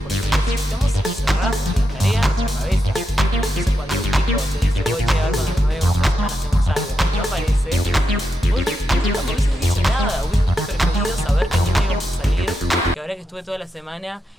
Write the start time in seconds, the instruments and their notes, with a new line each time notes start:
Already playing: analog synth bass G1
0.10 acid bass G2, closed hi-hat, open hi-hat, tambourine
0.23 analog synth bass G1, acid bass G2, snare, closed hi-hat, tambourine
0.33 acid bass G3, kick, snare, clap, closed hi-hat, tambourine
0.47 analog synth bass G1, acid bass A#3, tambourine
0.57 closed hi-hat, open hi-hat, tambourine
0.70 closed hi-hat, tambourine
0.81 analog synth bass G1, acid bass G2, kick, closed hi-hat, tambourine
0.94 acid bass G2, snare, tambourine
1.05 acid bass F3, cross-stick, closed hi-hat, open hi-hat, tambourine
1.18 analog synth bass G1, closed hi-hat, tambourine
1.28 acid bass G3, kick, snare, clap, closed hi-hat, tambourine
1.42 analog synth bass G1, acid bass A#3, closed hi-hat, tambourine
1.53 cross-stick, closed hi-hat, open hi-hat, tambourine
1.66 acid bass F3, snare, closed hi-hat, tambourine
1.76 analog synth bass G1, kick, closed hi-hat, tambourine
1.90 snare, tambourine
2.00 acid bass G2, closed hi-hat, open hi-hat, tambourine
2.13 analog synth bass G1, acid bass G2, closed hi-hat, tambourine
2.23 acid bass G3, kick, snare, clap, closed hi-hat, tambourine
2.37 analog synth bass G1, acid bass A#3, tambourine
2.48 closed hi-hat, open hi-hat, tambourine
2.61 closed hi-hat, tambourine
2.72 analog synth bass G1, acid bass G2, kick, closed hi-hat, tambourine
2.85 acid bass G2, tambourine
2.95 acid bass F3, cross-stick, closed hi-hat, open hi-hat, tambourine
3.09 analog synth bass G1, closed hi-hat, tambourine
3.19 acid bass G3, kick, snare, clap, closed hi-hat, tambourine
3.32 analog synth bass G1, acid bass A#3, tambourine
3.43 cross-stick, closed hi-hat, open hi-hat, tambourine
3.56 acid bass F3, closed hi-hat, tambourine
3.67 analog synth bass G1, kick, closed hi-hat, tambourine
3.79 tambourine
3.91 acid bass G2, clap, closed hi-hat, open hi-hat, tambourine
4.04 analog synth bass G1, acid bass G2, snare, closed hi-hat, tambourine
4.14 acid bass G3, kick, snare, clap, closed hi-hat, tambourine
4.28 analog synth bass G1, acid bass A#3, tambourine
4.38 closed hi-hat, open hi-hat, tambourine
4.51 closed hi-hat, tambourine
4.62 analog synth bass G1, acid bass G2, kick, closed hi-hat, tambourine
4.75 acid bass G2, snare, tambourine
4.86 acid bass A#2, cross-stick, closed hi-hat, open hi-hat, tambourine
4.99 analog synth bass G1, acid bass A#2, closed hi-hat, tambourine
5.10 acid bass G2, kick, snare, clap, closed hi-hat, tambourine
5.22 analog synth bass G1, acid bass G3, closed hi-hat, tambourine
5.34 acid bass F2, cross-stick, closed hi-hat, open hi-hat, tambourine
5.47 acid bass F3, snare, closed hi-hat, tambourine
5.57 analog synth bass F1, kick, closed hi-hat, tambourine
5.71 snare, tambourine
5.81 acid bass F2, closed hi-hat, open hi-hat, tambourine
5.94 analog synth bass F1, acid bass F2, closed hi-hat, tambourine
6.05 acid bass F3, kick, snare, clap, closed hi-hat, tambourine
6.18 analog synth bass F1, acid bass G#3, tambourine
6.29 closed hi-hat, open hi-hat, tambourine
6.42 closed hi-hat, tambourine
6.52 analog synth bass F1, acid bass F2, kick, closed hi-hat, tambourine
6.65 acid bass F2, tambourine
6.76 acid bass D#3, cross-stick, closed hi-hat, open hi-hat, tambourine
6.89 analog synth bass F1, closed hi-hat, tambourine
7.00 acid bass F3, kick, snare, clap, closed hi-hat, tambourine
7.13 analog synth bass F1, acid bass G#3, tambourine
7.24 cross-stick, closed hi-hat, open hi-hat, tambourine
7.37 acid bass D#3, closed hi-hat, tambourine
7.47 analog synth bass F1, kick, closed hi-hat, tambourine
7.61 tambourine
7.72 acid bass F2, closed hi-hat, open hi-hat, tambourine
7.85 analog synth bass F1, acid bass F2, snare, closed hi-hat, tambourine
7.95 acid bass F3, kick, snare, clap, closed hi-hat, tambourine
8.08 analog synth bass F1, acid bass G#3, tambourine
8.19 closed hi-hat, open hi-hat, tambourine
8.32 closed hi-hat, tambourine
8.43 analog synth bass F1, acid bass F2, kick, closed hi-hat, tambourine
8.56 acid bass F2, snare, tambourine
8.66 acid bass D#3, cross-stick, closed hi-hat, open hi-hat, tambourine
8.80 analog synth bass F1, closed hi-hat, tambourine
8.90 acid bass F3, kick, snare, clap, closed hi-hat, tambourine
9.04 analog synth bass F1, acid bass G#3, closed hi-hat, tambourine
9.14 cross-stick, closed hi-hat, open hi-hat, tambourine
9.27 acid bass D#3, snare, closed hi-hat, tambourine
9.38 analog synth bass F1, kick, closed hi-hat, tambourine
9.51 snare, tambourine
9.62 acid bass F2, closed hi-hat, open hi-hat, tambourine
9.75 analog synth bass F1, acid bass F2, closed hi-hat, tambourine
9.86 acid bass F3, kick, snare, clap, closed hi-hat, tambourine
9.99 analog synth bass F1, acid bass G#3, tambourine
10.09 closed hi-hat, open hi-hat, tambourine
10.23 closed hi-hat, tambourine
10.34 analog synth bass F1, acid bass F2, kick, closed hi-hat, tambourine
10.47 acid bass F2, tambourine
10.57 acid bass D#3, cross-stick, closed hi-hat, open hi-hat, tambourine
10.70 analog synth bass F1, snare, closed hi-hat, tambourine
10.80 acid bass F3, kick, clap, closed hi-hat, tambourine
10.94 analog synth bass F1, acid bass G#3, closed hi-hat, tambourine
11.05 cross-stick, snare, open hi-hat, tambourine
11.18 acid bass D#3, closed hi-hat, tambourine
11.29 analog synth bass F1, kick, closed hi-hat, tambourine
11.42 cross-stick, tambourine
11.53 acid bass F2, clap, closed hi-hat, open hi-hat, tambourine
11.65 analog synth bass F1, acid bass F2, snare, closed hi-hat, tambourine
11.76 acid bass F3, kick, snare, clap, closed hi-hat, tambourine
11.90 analog synth bass F1, acid bass G#3, tambourine
12.00 open hi-hat, tambourine
12.13 closed hi-hat, tambourine
12.24 analog synth bass F1, acid bass F2, kick, snare, closed hi-hat, tambourine
12.37 acid bass F2, snare, tambourine
12.47 acid bass F2, cross-stick, snare, closed hi-hat, open hi-hat, tambourine
12.61 analog synth bass D#1, acid bass F2, closed hi-hat, tambourine
12.71 acid bass F2, snare, clap, closed hi-hat, open hi-hat, tambourine
12.85 analog synth bass F1, acid bass F2, closed hi-hat, tambourine